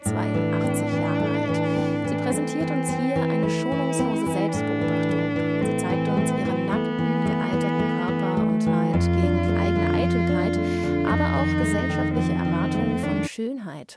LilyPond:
<<
  \new Staff \with { instrumentName = "Cello" } { \time 4/4 \key a \minor \tempo 4 = 54 d'2 c'4 e'4 | d'4 c'4 b4. a8 | f'2 ees'4 c'8. d'16 | }
  \new Staff \with { instrumentName = "Nylon-string guitar" } { \clef bass \time 4/4 \key a \minor a,16 e16 c'16 e16 a16 e16 c'16 e16 a16 e16 c'16 e16 a16 e16 c'16 e16 | a,16 e16 a16 e16 a16 e16 a16 e16 a16 e16 a16 e16 a16 e16 a16 e16 | f,16 d'16 a16 d16 f16 d'16 a16 d16 f,16 ees16 a16 ees16 f16 ees16 a16 ees16 | }
>>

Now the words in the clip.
82 Jahre alt. Sie präsentiert uns hier eine schonungslose Selbstbeobachtung. Sie zeigt uns ihren nackten, gealterten Körper und malt gegen die eigene Eitelkeit, aber auch gesellschaftliche Erwartungen von Schönheit